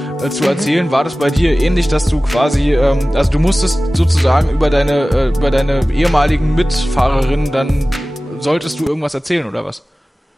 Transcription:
0.00 5.08 D3 medium
0.00 5.08 B3 medium
0.00 1.33 F#4 medium
0.00 8.83 A4 loud
0.19 closed hi-hat soft
0.19 open hi-hat medium
0.31 closed hi-hat medium
0.43 clap loud
0.43 closed hi-hat medium
0.66 closed hi-hat medium
1.13 closed hi-hat soft
1.21 closed hi-hat medium
1.29 closed hi-hat medium
1.36 2.04 E1 loud
1.36 5.08 E4 medium
1.36 kick loud
1.36 closed hi-hat medium
1.60 closed hi-hat medium
1.83 closed hi-hat medium
2.07 2.29 E1 loud
2.07 kick medium
2.07 closed hi-hat medium
2.30 clap loud
2.30 closed hi-hat medium
2.54 3.21 E1 loud
2.54 kick loud
2.54 closed hi-hat medium
3.01 closed hi-hat medium
3.24 3.92 E1 loud
3.24 kick loud
3.24 closed hi-hat medium
3.47 closed hi-hat medium
3.71 closed hi-hat medium
3.94 4.39 E2 loud
3.94 kick medium
3.94 open hi-hat medium
4.18 clap loud
4.18 closed hi-hat medium
4.41 4.86 E1 loud
4.41 kick loud
4.41 closed hi-hat medium
4.88 closed hi-hat medium
5.12 5.79 D1 loud
5.12 8.83 D3 medium
5.12 8.83 B3 medium
5.12 8.83 F#4 medium
5.12 kick loud
5.12 closed hi-hat medium
5.35 closed hi-hat medium
5.58 closed hi-hat medium
5.82 6.27 D1 loud
5.82 kick medium
5.82 closed hi-hat medium
6.05 clap loud
6.05 closed hi-hat medium
6.28 6.96 D1 loud
6.28 kick loud
6.28 closed hi-hat medium
6.75 closed hi-hat medium
6.99 7.44 D1 loud
6.99 kick loud
6.99 closed hi-hat medium
7.22 closed hi-hat medium
7.46 closed hi-hat medium
7.69 7.92 D1 loud
7.69 kick loud
7.69 closed hi-hat soft
7.69 open hi-hat medium
7.81 closed hi-hat medium
7.93 clap loud
7.93 closed hi-hat medium
8.16 closed hi-hat medium
8.63 closed hi-hat soft
8.71 closed hi-hat medium
8.79 closed hi-hat medium

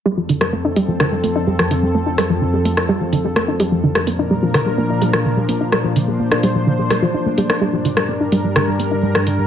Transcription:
0.05 3.80 F2 medium
0.05 3.80 F3 medium
0.05 0.09 G3 medium
0.05 3.80 C4 medium
0.05 3.80 A4 medium
0.17 0.25 F3 medium
0.29 0.32 D3 medium
0.29 open hi-hat medium
0.41 0.49 G3 medium
0.41 cross-stick soft
0.53 0.58 A3 medium
0.65 0.68 D4 medium
0.76 0.79 G3 loud
0.76 open hi-hat medium
0.88 0.96 F3 medium
1.00 1.03 D3 medium
1.00 cross-stick soft
1.12 1.19 G3 medium
1.24 1.29 A3 medium
1.24 open hi-hat loud
1.36 1.39 D4 medium
1.47 1.50 G3 medium
1.59 1.67 F3 medium
1.59 cross-stick soft
1.71 1.74 D3 medium
1.71 open hi-hat medium
1.83 1.90 G3 medium
1.95 2.00 A3 medium
2.06 2.09 D4 medium
2.18 2.21 G3 medium
2.18 cross-stick soft
2.18 open hi-hat loud
2.30 2.37 F3 medium
2.42 2.45 D3 medium
2.54 2.61 G3 medium
2.65 2.70 A3 medium
2.65 open hi-hat medium
2.77 2.80 D4 medium
2.77 cross-stick soft
2.89 2.92 G3 medium
3.01 3.08 F3 medium
3.13 3.16 D3 medium
3.13 open hi-hat loud
3.25 3.32 G3 medium
3.36 3.41 A3 medium
3.36 cross-stick soft
3.48 3.51 D4 medium
3.60 3.63 G3 loud
3.60 open hi-hat medium
3.72 3.79 F3 medium
3.83 7.58 A#2 medium
3.83 3.87 D3 medium
3.83 7.58 F3 medium
3.83 9.46 D4 medium
3.83 5.70 A#4 medium
3.95 4.03 G3 medium
3.95 cross-stick soft
4.07 4.12 A#3 medium
4.07 open hi-hat loud
4.19 4.22 D4 medium
4.31 4.34 G3 medium
4.43 4.50 F3 medium
4.54 4.57 D3 medium
4.54 cross-stick soft
4.54 open hi-hat loud
4.66 4.74 G3 medium
4.78 4.83 A#3 medium
4.90 4.93 D4 medium
5.02 5.05 G3 medium
5.02 open hi-hat loud
5.13 5.21 F3 medium
5.13 cross-stick soft
5.25 5.28 D3 medium
5.37 5.45 G3 medium
5.49 5.54 A#3 medium
5.49 open hi-hat loud
5.61 5.64 D4 medium
5.72 5.75 G3 medium
5.72 7.59 C5 medium
5.72 cross-stick soft
5.84 5.92 F3 medium
5.96 5.99 D3 medium
5.96 open hi-hat loud
6.08 6.15 G3 medium
6.20 6.25 A#3 medium
6.32 6.35 D4 medium
6.32 cross-stick soft
6.43 6.46 G3 loud
6.43 open hi-hat loud
6.55 6.63 F3 medium
6.67 6.70 D3 medium
6.79 6.86 G3 medium
6.91 6.98 G3 loud
6.91 cross-stick soft
6.91 open hi-hat loud
7.02 7.05 F3 loud
7.14 7.19 D4 medium
7.26 7.29 A3 medium
7.38 7.43 G3 loud
7.38 open hi-hat loud
7.50 7.55 D4 medium
7.50 cross-stick soft
7.61 9.46 G2 medium
7.61 9.46 G3 medium
7.61 7.64 G3 medium
7.61 9.46 A#4 medium
7.73 7.81 F3 medium
7.85 7.88 D3 medium
7.85 open hi-hat medium
7.97 8.04 G3 medium
7.97 cross-stick medium
8.09 8.14 A#3 medium
8.21 8.24 D4 medium
8.32 8.35 G3 loud
8.32 open hi-hat loud
8.44 8.52 F3 medium
8.56 8.59 D3 medium
8.56 cross-stick medium
8.68 8.75 G3 medium
8.79 8.85 A#3 medium
8.79 open hi-hat loud
8.91 8.94 D4 medium
9.03 9.06 G3 loud
9.15 9.23 F3 medium
9.15 cross-stick medium
9.27 9.30 D3 medium
9.27 open hi-hat medium
9.39 9.46 G3 medium

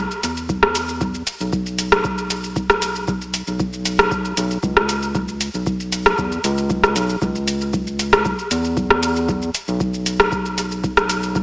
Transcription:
0.11 shaker soft
0.23 1.23 E2 medium
0.23 open hi-hat medium
0.23 shaker medium
0.37 shaker soft
0.49 kick loud
0.49 shaker soft
0.63 cross-stick medium
0.75 open hi-hat medium
0.75 shaker medium
0.89 shaker soft
1.01 kick loud
1.01 shaker soft
1.15 shaker soft
1.27 open hi-hat medium
1.27 shaker medium
1.40 3.43 B1 medium
1.40 shaker soft
1.53 kick loud
1.53 shaker soft
1.66 shaker soft
1.79 open hi-hat medium
1.79 shaker medium
1.92 cross-stick medium
1.92 shaker soft
2.04 kick loud
2.04 shaker soft
2.18 shaker soft
2.30 open hi-hat medium
2.30 shaker medium
2.44 shaker soft
2.56 kick loud
2.56 shaker soft
2.70 cross-stick medium
2.70 shaker soft
2.82 open hi-hat medium
2.82 shaker medium
2.96 shaker soft
3.08 kick loud
3.08 shaker soft
3.21 shaker soft
3.34 open hi-hat medium
3.34 shaker medium
3.47 4.33 B1 medium
3.47 shaker soft
3.60 kick loud
3.60 shaker soft
3.73 shaker soft
3.85 open hi-hat medium
3.85 shaker medium
3.99 cross-stick medium
3.99 shaker soft
4.11 kick loud
4.11 shaker soft
4.25 shaker soft
4.37 4.58 B1 loud
4.37 open hi-hat medium
4.37 shaker medium
4.51 shaker soft
4.63 5.49 C#2 loud
4.63 kick loud
4.63 shaker soft
4.77 cross-stick medium
4.89 open hi-hat medium
4.89 shaker medium
5.03 shaker soft
5.15 kick loud
5.15 shaker soft
5.28 shaker soft
5.41 open hi-hat medium
5.41 shaker medium
5.54 6.14 B1 medium
5.54 shaker soft
5.67 kick loud
5.67 shaker soft
5.80 shaker soft
5.92 open hi-hat medium
5.92 shaker medium
6.06 cross-stick medium
6.06 shaker soft
6.18 6.39 E2 medium
6.18 kick loud
6.18 shaker soft
6.32 shaker soft
6.44 6.95 C#2 loud
6.44 open hi-hat medium
6.44 shaker medium
6.58 shaker soft
6.70 kick loud
6.70 shaker soft
6.84 cross-stick medium
6.84 shaker soft
6.96 7.16 B1 medium
6.96 open hi-hat medium
6.96 shaker medium
7.09 shaker soft
7.22 8.34 C#2 loud
7.22 kick loud
7.22 shaker soft
7.35 shaker soft
7.48 open hi-hat medium
7.48 shaker medium
7.61 shaker soft
7.73 kick loud
7.73 shaker soft
7.87 shaker soft
7.99 open hi-hat medium
7.99 shaker medium
8.13 cross-stick medium
8.13 shaker soft
8.25 kick loud
8.25 shaker soft
8.39 shaker soft
8.51 9.50 E2 medium
8.51 open hi-hat medium
8.51 shaker medium
8.65 shaker soft
8.77 kick loud
8.77 shaker soft
8.90 cross-stick medium
9.03 open hi-hat medium
9.03 shaker medium
9.16 shaker soft
9.29 kick loud
9.29 shaker soft
9.42 shaker soft
9.54 open hi-hat medium
9.54 shaker medium
9.68 11.43 B1 medium
9.68 shaker soft
9.80 kick loud
9.80 shaker soft
9.94 shaker soft
10.06 open hi-hat medium
10.06 shaker medium
10.20 cross-stick medium
10.20 shaker soft
10.32 kick loud
10.32 shaker soft
10.46 shaker soft
10.58 open hi-hat medium
10.58 shaker medium
10.71 shaker soft
10.84 kick loud
10.84 shaker soft
10.97 cross-stick medium
10.97 shaker soft
11.09 open hi-hat medium
11.09 shaker medium
11.23 shaker soft
11.35 kick loud
11.35 shaker soft

